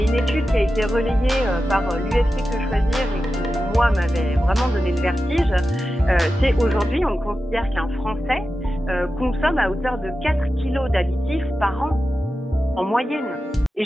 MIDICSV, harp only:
0, 0, Header, 1, 2, 480
1, 0, Start_track
1, 0, Key_signature, -1, "minor"
1, 0, Tempo, 408163
1, 564, Time_signature, 4, 2, 24, 8
1, 16067, End_track
2, 0, Start_track
2, 0, Title_t, "Harp"
2, 0, Program_c, 0, 46
2, 0, Note_on_c, 0, 58, 87
2, 0, Note_on_c, 0, 62, 78
2, 89, Note_on_c, 0, 77, 95
2, 319, Note_off_c, 0, 58, 0
2, 324, Note_on_c, 0, 58, 85
2, 562, Note_on_c, 0, 60, 90
2, 1030, Note_off_c, 0, 60, 0
2, 1034, Note_on_c, 0, 60, 90
2, 1519, Note_off_c, 0, 60, 0
2, 1523, Note_on_c, 0, 60, 92
2, 1763, Note_on_c, 0, 52, 86
2, 1834, Note_off_c, 0, 77, 0
2, 2007, Note_on_c, 0, 77, 101
2, 2236, Note_off_c, 0, 60, 0
2, 2241, Note_on_c, 0, 60, 83
2, 2473, Note_off_c, 0, 60, 0
2, 2478, Note_on_c, 0, 60, 94
2, 2957, Note_off_c, 0, 60, 0
2, 2962, Note_on_c, 0, 60, 87
2, 3135, Note_off_c, 0, 62, 0
2, 3440, Note_off_c, 0, 60, 0
2, 3445, Note_on_c, 0, 60, 90
2, 3668, Note_off_c, 0, 52, 0
2, 3682, Note_on_c, 0, 52, 81
2, 3752, Note_off_c, 0, 77, 0
2, 3922, Note_on_c, 0, 77, 103
2, 4105, Note_off_c, 0, 58, 0
2, 4167, Note_off_c, 0, 60, 0
2, 4172, Note_on_c, 0, 60, 83
2, 4406, Note_on_c, 0, 58, 102
2, 4463, Note_off_c, 0, 52, 0
2, 4877, Note_off_c, 0, 58, 0
2, 4882, Note_on_c, 0, 58, 91
2, 5357, Note_off_c, 0, 58, 0
2, 5362, Note_on_c, 0, 58, 83
2, 5606, Note_on_c, 0, 62, 84
2, 5839, Note_off_c, 0, 77, 0
2, 5844, Note_on_c, 0, 77, 100
2, 6078, Note_off_c, 0, 58, 0
2, 6083, Note_on_c, 0, 58, 85
2, 6322, Note_off_c, 0, 58, 0
2, 6326, Note_on_c, 0, 58, 93
2, 6799, Note_off_c, 0, 58, 0
2, 6803, Note_on_c, 0, 58, 95
2, 7282, Note_off_c, 0, 58, 0
2, 7287, Note_on_c, 0, 58, 92
2, 7518, Note_off_c, 0, 62, 0
2, 7522, Note_on_c, 0, 62, 82
2, 7700, Note_off_c, 0, 60, 0
2, 7768, Note_off_c, 0, 77, 0
2, 7772, Note_on_c, 0, 77, 95
2, 8000, Note_off_c, 0, 58, 0
2, 8005, Note_on_c, 0, 58, 80
2, 8245, Note_on_c, 0, 60, 86
2, 8711, Note_off_c, 0, 60, 0
2, 8716, Note_on_c, 0, 60, 79
2, 9198, Note_off_c, 0, 60, 0
2, 9203, Note_on_c, 0, 60, 87
2, 9446, Note_on_c, 0, 52, 80
2, 9517, Note_off_c, 0, 77, 0
2, 9686, Note_on_c, 0, 77, 101
2, 9917, Note_off_c, 0, 60, 0
2, 9922, Note_on_c, 0, 60, 78
2, 10154, Note_off_c, 0, 60, 0
2, 10159, Note_on_c, 0, 60, 87
2, 10639, Note_off_c, 0, 60, 0
2, 10644, Note_on_c, 0, 60, 85
2, 10814, Note_off_c, 0, 62, 0
2, 11120, Note_off_c, 0, 60, 0
2, 11125, Note_on_c, 0, 60, 85
2, 11346, Note_off_c, 0, 52, 0
2, 11360, Note_on_c, 0, 52, 77
2, 11430, Note_off_c, 0, 77, 0
2, 11601, Note_on_c, 0, 77, 95
2, 11786, Note_off_c, 0, 58, 0
2, 11845, Note_off_c, 0, 60, 0
2, 11850, Note_on_c, 0, 60, 75
2, 12084, Note_on_c, 0, 58, 92
2, 12143, Note_off_c, 0, 52, 0
2, 12558, Note_off_c, 0, 58, 0
2, 12563, Note_on_c, 0, 58, 81
2, 13037, Note_off_c, 0, 58, 0
2, 13041, Note_on_c, 0, 58, 78
2, 13284, Note_on_c, 0, 62, 78
2, 13518, Note_off_c, 0, 77, 0
2, 13523, Note_on_c, 0, 77, 93
2, 13756, Note_off_c, 0, 58, 0
2, 13761, Note_on_c, 0, 58, 82
2, 14000, Note_off_c, 0, 58, 0
2, 14005, Note_on_c, 0, 58, 90
2, 14476, Note_off_c, 0, 58, 0
2, 14480, Note_on_c, 0, 58, 90
2, 14958, Note_off_c, 0, 58, 0
2, 14962, Note_on_c, 0, 58, 87
2, 15196, Note_off_c, 0, 62, 0
2, 15201, Note_on_c, 0, 62, 77
2, 15378, Note_off_c, 0, 60, 0
2, 15445, Note_off_c, 0, 77, 0
2, 15449, Note_on_c, 0, 77, 92
2, 15678, Note_off_c, 0, 58, 0
2, 15683, Note_on_c, 0, 58, 76
2, 16067, Note_off_c, 0, 58, 0
2, 16067, Note_off_c, 0, 62, 0
2, 16067, Note_off_c, 0, 77, 0
2, 16067, End_track
0, 0, End_of_file